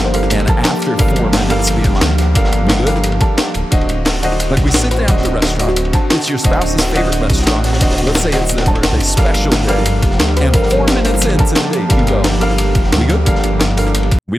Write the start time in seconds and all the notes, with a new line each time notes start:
Already playing: G1 F3 G3 A#3 D4 G4 A4 A#4 F5
0.05 C5
0.13 G3 D4 A4 A#4 C5 F5, open hi-hat, ride
0.23 snare
0.30 closed hi-hat, ride
0.40 ride
0.47 G3 D4 A4 A#4 A5, kick, closed hi-hat, ride
0.64 snare, closed hi-hat, ride
0.82 closed hi-hat, ride
0.98 G1 G3 D4 A4 A#4 F5, kick, closed hi-hat, ride
1.08 ride
1.16 G1, closed hi-hat, ride
1.33 snare, closed hi-hat, open hi-hat
1.42 snare
1.49 G3 D4 A4 A#4 F5, closed hi-hat, ride
1.59 snare
1.67 closed hi-hat, ride
1.84 F1, kick, closed hi-hat, ride
1.94 snare
2.01 D2, snare, closed hi-hat, ride
2.11 ride
2.18 snare, closed hi-hat, ride
2.34 G1 G3 D4 A4 A#4 F5, kick, closed hi-hat, ride
2.44 snare
2.52 G1, closed hi-hat, ride
2.69 snare, closed hi-hat, ride
2.86 G3 D4 A4 A#4 F5, open hi-hat, ride
2.96 snare
3.04 closed hi-hat, ride
3.12 ride
3.20 G3 D4 A4 A#4 A5, kick, closed hi-hat, ride
3.37 snare, closed hi-hat, ride
3.54 D1 C4 F#4, closed hi-hat, ride
3.71 D1 D3 D4 F#4 C5 D#5, kick, closed hi-hat, ride
3.81 ride
3.89 D1, closed hi-hat, ride
4.05 snare, closed hi-hat, open hi-hat
4.15 snare
4.22 D3 D4 F#4 C5 D#5, closed hi-hat, ride
4.32 snare
4.40 closed hi-hat, ride
4.57 C2, kick, closed hi-hat, ride
4.66 snare
4.74 A1, snare, closed hi-hat, ride
4.84 ride
4.91 C5, snare, closed hi-hat, ride
5.07 D1 D3 D4 F#4 C5 D#5, kick, closed hi-hat, ride
5.17 snare
5.25 D1, closed hi-hat, ride
5.42 snare, closed hi-hat, ride
5.59 D3 D4 F#4 C5 D#5, open hi-hat, ride
5.68 F#4, snare
5.76 closed hi-hat, ride
5.85 ride
5.92 D3 D4 F#4 C5 A5, kick, closed hi-hat, ride
6.10 snare, closed hi-hat, ride
6.27 closed hi-hat, ride
6.43 D1 D3 D4 F#4 C5 D#5, kick, closed hi-hat, ride
6.53 ride
6.61 D1, closed hi-hat, ride
6.79 snare, closed hi-hat, open hi-hat
6.89 snare
6.94 D3 D4 F#4 C5 D#5, closed hi-hat, ride
7.05 snare
7.12 closed hi-hat, ride
7.29 C2, kick, closed hi-hat, ride
7.39 snare
7.47 A1, snare, closed hi-hat, ride
7.56 ride
7.64 snare, closed hi-hat, open hi-hat
7.73 snare, open hi-hat
7.80 D1 D3 D4 F#4 C5 D#5, kick, snare, closed hi-hat, open hi-hat
7.90 snare, open hi-hat
7.98 D1, closed hi-hat, ride
8.07 snare, ride
8.15 snare, closed hi-hat, ride
8.32 D3 D4 F#4 C5 D#5, snare, open hi-hat, ride
8.41 snare
8.49 closed hi-hat, ride
8.58 snare, ride
8.65 D3 D4 F#4 C5 A5, kick, closed hi-hat
8.75 ride
8.83 F#1, snare, closed hi-hat, open hi-hat
8.92 C2, snare
9.00 F#1, closed hi-hat, ride
9.16 G1 F3 G3 A#3 D4 G4 A4 A#4 F5, kick, closed hi-hat, ride
9.26 ride
9.34 G1, closed hi-hat, ride
9.52 snare, closed hi-hat, open hi-hat
9.61 snare
9.67 G3 D4 A4 A#4 F5, closed hi-hat, ride
9.78 snare
9.86 closed hi-hat, ride
10.02 F1, kick, closed hi-hat, ride
10.11 snare
10.19 D2, snare, closed hi-hat, ride
10.28 ride
10.36 C5, snare, closed hi-hat, ride
10.52 G1 G3 D4 A4 A#4 F5, kick, closed hi-hat, ride
10.62 A#4, snare
10.71 G1, closed hi-hat, ride
10.87 snare, closed hi-hat, ride
10.97 C5
11.04 G3 D4 A4 A#4 C5 F5, open hi-hat, ride
11.14 snare
11.21 closed hi-hat, ride
11.30 ride
11.37 G3 D4 A4 A#4 A5, kick, closed hi-hat, ride
11.55 snare, closed hi-hat, ride
11.73 closed hi-hat, ride
11.89 G1 G3 D4 A4 A#4 F5, kick, closed hi-hat, ride
11.99 ride
12.07 G1, closed hi-hat, ride
12.24 snare, closed hi-hat, open hi-hat
12.33 snare
12.40 G3 D4 A4 A#4 F5, closed hi-hat, ride
12.50 snare
12.58 closed hi-hat, ride
12.75 F1, kick, closed hi-hat, ride
12.84 snare
12.92 D2, snare, closed hi-hat, ride
13.01 ride
13.10 snare, closed hi-hat, ride
13.25 G1 G3 D4 A4 A#4 F5, kick, closed hi-hat, ride
13.35 snare
13.43 G1, closed hi-hat, ride
13.60 snare, closed hi-hat, ride
13.77 G3 D4 A4 A#4 F5, open hi-hat, ride
13.87 snare
13.95 closed hi-hat, ride
14.03 ride
14.12 kick, closed hi-hat, ride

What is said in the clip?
and after four minutes being like, We good? Like we sit down at the restaurant, it's your spouse's favorite restaurant. Let's say it's their birthday, special day. And four minutes into the date, you go, We good? We